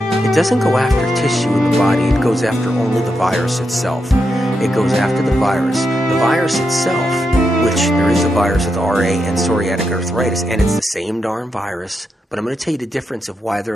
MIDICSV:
0, 0, Header, 1, 6, 480
1, 0, Start_track
1, 0, Tempo, 802139
1, 546, Time_signature, 4, 2, 24, 8
1, 3426, Tempo, 813008
1, 6418, End_track
2, 0, Start_track
2, 0, Title_t, "Harp"
2, 0, Program_c, 0, 46
2, 0, Note_on_c, 0, 52, 77
2, 0, Note_on_c, 0, 64, 51
2, 0, Note_on_c, 0, 67, 59
2, 544, Note_on_c, 0, 53, 75
2, 549, Note_on_c, 0, 69, 68
2, 576, Note_off_c, 0, 52, 0
2, 790, Note_on_c, 0, 62, 59
2, 907, Note_off_c, 0, 64, 0
2, 1023, Note_off_c, 0, 69, 0
2, 1026, Note_on_c, 0, 69, 59
2, 1257, Note_off_c, 0, 62, 0
2, 1259, Note_on_c, 0, 62, 56
2, 1738, Note_off_c, 0, 69, 0
2, 1740, Note_on_c, 0, 69, 56
2, 2221, Note_off_c, 0, 67, 0
2, 2464, Note_on_c, 0, 55, 77
2, 2468, Note_on_c, 0, 67, 69
2, 2492, Note_off_c, 0, 53, 0
2, 2700, Note_off_c, 0, 62, 0
2, 2702, Note_on_c, 0, 62, 55
2, 2818, Note_on_c, 0, 64, 50
2, 2937, Note_off_c, 0, 67, 0
2, 2940, Note_on_c, 0, 67, 65
2, 3054, Note_off_c, 0, 69, 0
2, 3656, Note_off_c, 0, 67, 0
2, 3658, Note_on_c, 0, 67, 60
2, 4365, Note_off_c, 0, 62, 0
2, 4368, Note_off_c, 0, 64, 0
2, 4377, Note_on_c, 0, 60, 78
2, 4382, Note_on_c, 0, 69, 66
2, 4409, Note_off_c, 0, 55, 0
2, 4619, Note_on_c, 0, 64, 55
2, 4853, Note_off_c, 0, 69, 0
2, 4856, Note_on_c, 0, 69, 61
2, 5048, Note_off_c, 0, 67, 0
2, 5093, Note_off_c, 0, 64, 0
2, 5095, Note_on_c, 0, 64, 50
2, 5573, Note_off_c, 0, 69, 0
2, 5575, Note_on_c, 0, 69, 58
2, 6298, Note_on_c, 0, 55, 77
2, 6300, Note_off_c, 0, 69, 0
2, 6301, Note_off_c, 0, 60, 0
2, 6303, Note_on_c, 0, 69, 67
2, 6418, Note_off_c, 0, 55, 0
2, 6418, Note_off_c, 0, 64, 0
2, 6418, Note_off_c, 0, 69, 0
2, 6418, End_track
3, 0, Start_track
3, 0, Title_t, "Cello"
3, 0, Program_c, 1, 42
3, 0, Note_on_c, 1, 67, 99
3, 299, Note_off_c, 1, 67, 0
3, 339, Note_on_c, 1, 67, 92
3, 587, Note_on_c, 1, 65, 96
3, 596, Note_off_c, 1, 67, 0
3, 819, Note_on_c, 1, 62, 106
3, 828, Note_off_c, 1, 65, 0
3, 1297, Note_on_c, 1, 60, 85
3, 1306, Note_off_c, 1, 62, 0
3, 1523, Note_on_c, 1, 59, 78
3, 1532, Note_off_c, 1, 60, 0
3, 2232, Note_off_c, 1, 59, 0
3, 2486, Note_on_c, 1, 59, 82
3, 2518, Note_on_c, 1, 60, 77
3, 2527, Note_off_c, 1, 59, 0
3, 2568, Note_on_c, 1, 59, 92
3, 2577, Note_off_c, 1, 60, 0
3, 2718, Note_on_c, 1, 60, 105
3, 2727, Note_off_c, 1, 59, 0
3, 3440, Note_on_c, 1, 64, 106
3, 3449, Note_off_c, 1, 60, 0
3, 3913, Note_on_c, 1, 65, 99
3, 3922, Note_off_c, 1, 64, 0
3, 4394, Note_on_c, 1, 64, 108
3, 4403, Note_off_c, 1, 65, 0
3, 4624, Note_off_c, 1, 64, 0
3, 4627, Note_on_c, 1, 62, 100
3, 5076, Note_off_c, 1, 62, 0
3, 5110, Note_on_c, 1, 60, 90
3, 6043, Note_off_c, 1, 60, 0
3, 6320, Note_on_c, 1, 62, 84
3, 6418, Note_off_c, 1, 62, 0
3, 6418, End_track
4, 0, Start_track
4, 0, Title_t, "Felt piano"
4, 0, Program_c, 2, 0
4, 0, Control_c, 2, 64, 127
4, 0, Note_on_c, 2, 57, 55
4, 65, Note_off_c, 2, 57, 0
4, 65, Note_on_c, 2, 57, 53
4, 307, Note_off_c, 2, 57, 0
4, 316, Note_on_c, 2, 57, 53
4, 544, Note_off_c, 2, 57, 0
4, 550, Note_on_c, 2, 71, 65
4, 554, Control_c, 2, 64, 0
4, 650, Control_c, 2, 64, 127
4, 792, Note_on_c, 2, 65, 50
4, 1032, Note_on_c, 2, 57, 56
4, 1257, Note_off_c, 2, 65, 0
4, 1265, Note_on_c, 2, 65, 58
4, 1502, Note_on_c, 2, 59, 54
4, 1733, Note_off_c, 2, 65, 0
4, 1742, Note_on_c, 2, 65, 55
4, 1962, Note_off_c, 2, 57, 0
4, 1979, Note_off_c, 2, 59, 0
4, 1988, Note_on_c, 2, 59, 54
4, 2217, Note_off_c, 2, 65, 0
4, 2226, Note_on_c, 2, 65, 50
4, 2440, Note_off_c, 2, 71, 0
4, 2450, Note_off_c, 2, 59, 0
4, 2457, Note_off_c, 2, 65, 0
4, 2462, Note_on_c, 2, 60, 67
4, 2470, Control_c, 2, 64, 0
4, 2575, Control_c, 2, 64, 127
4, 2703, Note_on_c, 2, 67, 51
4, 2933, Note_off_c, 2, 60, 0
4, 2942, Note_on_c, 2, 60, 59
4, 3170, Note_off_c, 2, 67, 0
4, 3179, Note_on_c, 2, 67, 58
4, 3418, Note_off_c, 2, 60, 0
4, 3427, Note_on_c, 2, 60, 58
4, 3656, Note_off_c, 2, 67, 0
4, 3665, Note_on_c, 2, 67, 53
4, 3897, Note_off_c, 2, 60, 0
4, 3906, Note_on_c, 2, 60, 56
4, 4140, Note_off_c, 2, 67, 0
4, 4149, Note_on_c, 2, 67, 51
4, 4368, Note_off_c, 2, 60, 0
4, 4377, Note_off_c, 2, 67, 0
4, 4386, Control_c, 2, 64, 0
4, 4386, Note_on_c, 2, 53, 64
4, 4497, Control_c, 2, 64, 127
4, 4614, Note_off_c, 2, 53, 0
4, 4623, Note_on_c, 2, 53, 47
4, 4853, Note_off_c, 2, 53, 0
4, 4862, Note_on_c, 2, 53, 52
4, 5092, Note_off_c, 2, 53, 0
4, 5101, Note_on_c, 2, 53, 53
4, 5334, Note_off_c, 2, 53, 0
4, 5343, Note_on_c, 2, 53, 58
4, 5569, Note_off_c, 2, 53, 0
4, 5578, Note_on_c, 2, 53, 55
4, 5812, Note_off_c, 2, 53, 0
4, 5821, Note_on_c, 2, 53, 49
4, 6048, Note_off_c, 2, 53, 0
4, 6057, Note_on_c, 2, 53, 52
4, 6293, Note_off_c, 2, 53, 0
4, 6300, Note_on_c, 2, 57, 66
4, 6308, Control_c, 2, 64, 0
4, 6414, Control_c, 2, 64, 127
4, 6418, Note_off_c, 2, 57, 0
4, 6418, End_track
5, 0, Start_track
5, 0, Title_t, "Cello"
5, 0, Program_c, 3, 42
5, 63, Note_on_c, 3, 45, 83
5, 283, Note_off_c, 3, 45, 0
5, 302, Note_on_c, 3, 45, 80
5, 522, Note_off_c, 3, 45, 0
5, 543, Note_on_c, 3, 47, 91
5, 1478, Note_off_c, 3, 47, 0
5, 1497, Note_on_c, 3, 47, 86
5, 1956, Note_off_c, 3, 47, 0
5, 1987, Note_on_c, 3, 47, 93
5, 2203, Note_off_c, 3, 47, 0
5, 2222, Note_on_c, 3, 47, 77
5, 2440, Note_off_c, 3, 47, 0
5, 2460, Note_on_c, 3, 48, 95
5, 3399, Note_off_c, 3, 48, 0
5, 3426, Note_on_c, 3, 48, 88
5, 3878, Note_off_c, 3, 48, 0
5, 3901, Note_on_c, 3, 48, 83
5, 4118, Note_off_c, 3, 48, 0
5, 4147, Note_on_c, 3, 48, 77
5, 4361, Note_off_c, 3, 48, 0
5, 4375, Note_on_c, 3, 41, 97
5, 5310, Note_off_c, 3, 41, 0
5, 5339, Note_on_c, 3, 41, 81
5, 5796, Note_off_c, 3, 41, 0
5, 5819, Note_on_c, 3, 41, 83
5, 6038, Note_off_c, 3, 41, 0
5, 6062, Note_on_c, 3, 41, 75
5, 6281, Note_off_c, 3, 41, 0
5, 6296, Note_on_c, 3, 45, 92
5, 6418, Note_off_c, 3, 45, 0
5, 6418, End_track
6, 0, Start_track
6, 0, Title_t, "Drums"
6, 59, Note_on_c, 9, 51, 59
6, 69, Note_on_c, 9, 38, 80
6, 119, Note_off_c, 9, 51, 0
6, 129, Note_off_c, 9, 38, 0
6, 303, Note_on_c, 9, 51, 47
6, 363, Note_off_c, 9, 51, 0
6, 539, Note_on_c, 9, 51, 66
6, 543, Note_on_c, 9, 36, 86
6, 599, Note_off_c, 9, 51, 0
6, 603, Note_off_c, 9, 36, 0
6, 782, Note_on_c, 9, 51, 53
6, 842, Note_off_c, 9, 51, 0
6, 1023, Note_on_c, 9, 51, 72
6, 1034, Note_on_c, 9, 38, 84
6, 1083, Note_off_c, 9, 51, 0
6, 1093, Note_off_c, 9, 38, 0
6, 1261, Note_on_c, 9, 36, 71
6, 1264, Note_on_c, 9, 51, 53
6, 1321, Note_off_c, 9, 36, 0
6, 1323, Note_off_c, 9, 51, 0
6, 1503, Note_on_c, 9, 51, 74
6, 1563, Note_off_c, 9, 51, 0
6, 1747, Note_on_c, 9, 51, 56
6, 1807, Note_off_c, 9, 51, 0
6, 1979, Note_on_c, 9, 51, 61
6, 1990, Note_on_c, 9, 38, 88
6, 2039, Note_off_c, 9, 51, 0
6, 2049, Note_off_c, 9, 38, 0
6, 2221, Note_on_c, 9, 51, 49
6, 2281, Note_off_c, 9, 51, 0
6, 2459, Note_on_c, 9, 36, 93
6, 2460, Note_on_c, 9, 51, 61
6, 2518, Note_off_c, 9, 36, 0
6, 2520, Note_off_c, 9, 51, 0
6, 2704, Note_on_c, 9, 51, 53
6, 2764, Note_off_c, 9, 51, 0
6, 2943, Note_on_c, 9, 51, 68
6, 2953, Note_on_c, 9, 38, 90
6, 3003, Note_off_c, 9, 51, 0
6, 3013, Note_off_c, 9, 38, 0
6, 3180, Note_on_c, 9, 36, 65
6, 3181, Note_on_c, 9, 51, 49
6, 3240, Note_off_c, 9, 36, 0
6, 3240, Note_off_c, 9, 51, 0
6, 3419, Note_on_c, 9, 51, 65
6, 3478, Note_off_c, 9, 51, 0
6, 3657, Note_on_c, 9, 51, 48
6, 3716, Note_off_c, 9, 51, 0
6, 3893, Note_on_c, 9, 51, 63
6, 3903, Note_on_c, 9, 38, 80
6, 3952, Note_off_c, 9, 51, 0
6, 3962, Note_off_c, 9, 38, 0
6, 4134, Note_on_c, 9, 51, 46
6, 4193, Note_off_c, 9, 51, 0
6, 4369, Note_on_c, 9, 51, 66
6, 4374, Note_on_c, 9, 36, 82
6, 4428, Note_off_c, 9, 51, 0
6, 4433, Note_off_c, 9, 36, 0
6, 4612, Note_on_c, 9, 51, 52
6, 4671, Note_off_c, 9, 51, 0
6, 4850, Note_on_c, 9, 51, 67
6, 4860, Note_on_c, 9, 38, 84
6, 4909, Note_off_c, 9, 51, 0
6, 4919, Note_off_c, 9, 38, 0
6, 5092, Note_on_c, 9, 36, 67
6, 5094, Note_on_c, 9, 51, 50
6, 5151, Note_off_c, 9, 36, 0
6, 5153, Note_off_c, 9, 51, 0
6, 5328, Note_on_c, 9, 51, 75
6, 5387, Note_off_c, 9, 51, 0
6, 5567, Note_on_c, 9, 51, 53
6, 5626, Note_off_c, 9, 51, 0
6, 5815, Note_on_c, 9, 51, 65
6, 5825, Note_on_c, 9, 38, 80
6, 5874, Note_off_c, 9, 51, 0
6, 5884, Note_off_c, 9, 38, 0
6, 6055, Note_on_c, 9, 51, 55
6, 6114, Note_off_c, 9, 51, 0
6, 6298, Note_on_c, 9, 51, 71
6, 6299, Note_on_c, 9, 36, 85
6, 6357, Note_off_c, 9, 51, 0
6, 6358, Note_off_c, 9, 36, 0
6, 6418, End_track
0, 0, End_of_file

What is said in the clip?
It doesn't go after tissue in the body, it goes after only the virus itself. It goes after the virus. The virus itself, which there is a virus with RA and psoriatic arthritis, and it's the same darn virus, but I'm going to tell you the difference of why they're